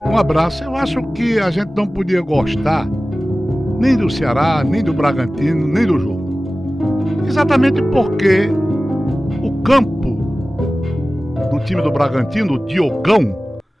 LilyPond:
<<
  \new Staff \with { instrumentName = "Felt piano" } { \time 3/4 \key cis \minor \tempo 4 = 80 << { e''2~ e''8 r8 | e'4 fis'4 e'8. bis16 | cis'8 e'8 fis'4. r8 | dis'16 e'16 fis'16 e'16 fis'16 a'16 gis'16 fis'16 e'16 dis'16 cis'16 bis16 |
cis'2 b'4 | \key a \minor e''8 d''4. c''4 | } \\ { gis'2~ gis'8 r8 | gis4. r4. | a4 a4. r8 | bis4. r4. |
e2 gis'4 | c''8 b'4. a'4 | } >> }
  \new Staff \with { instrumentName = "Felt piano" } { \clef bass \time 3/4 \key cis \minor cis,4 <dis e cis'>4 r4 | cis,16 gis,16 cis16 gis,16 e16 gis,16 cis,16 gis,16 cis16 gis,16 e16 gis,16 | fis,16 cis16 fis,16 cis16 fis,16 cis16 fis,16 cis16 fis,16 cis16 fis,16 cis16 | gis,16 dis16 gis,16 dis16 gis,16 dis16 gis,16 dis16 gis,16 dis16 gis,16 dis16 |
cis,16 gis,16 cis16 gis,16 e16 gis,16 cis,16 gis,16 e,16 b,16 d16 b,16 | \key a \minor a,8 e8 c'8 e'8 c'4 | }
>>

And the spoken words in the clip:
Um abraço. Eu acho que a gente não podia gostar nem do Ceará, nem do Bragantino, nem do jogo. Exatamente porque o campo do time do Bragantino, o Diogão,